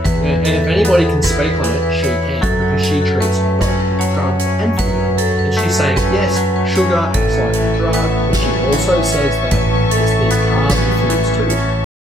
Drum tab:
HH |xxxxxx|xxxxxx|xxxxxx|xxxxxx|
SD |---r--|---r--|---r--|---o--|
BD |o--o--|o--o--|o--o--|o--o--|

HH |xxxxxx|
SD |---o--|
BD |o--o--|